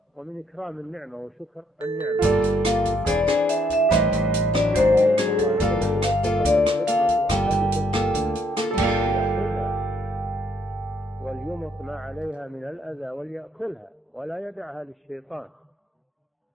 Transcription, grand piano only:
2.19 3.03 F4 medium
2.19 3.04 A4 medium
2.25 3.06 D5 medium
3.05 3.88 G#4 soft
3.05 3.89 C5 soft
3.09 3.90 D5 medium
3.89 4.73 G4 soft
3.89 4.73 B4 soft
3.89 4.73 C5 soft
3.95 4.76 D#5 medium
4.73 5.57 F#4 soft
4.73 5.58 C5 soft
4.77 5.60 D#4 medium
4.77 5.59 D5 soft
5.57 8.69 A4 soft
5.57 8.74 D5 soft
5.63 8.75 F5 medium
8.71 12.18 A4 medium
8.79 12.26 D5 medium
8.83 12.31 F5 medium

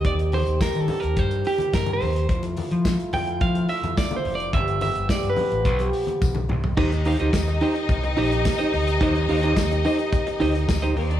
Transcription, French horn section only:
0.00 2.25 D#3 medium
0.00 2.25 C4 medium
0.00 2.25 G4 medium
2.29 4.51 A3 medium
2.29 4.51 E4 medium
2.29 4.51 F4 medium
4.53 6.59 F3 medium
4.53 6.59 B3 medium
4.53 6.59 G4 medium
6.76 11.19 D#3 medium
6.76 11.19 C4 medium
6.76 11.19 G4 medium

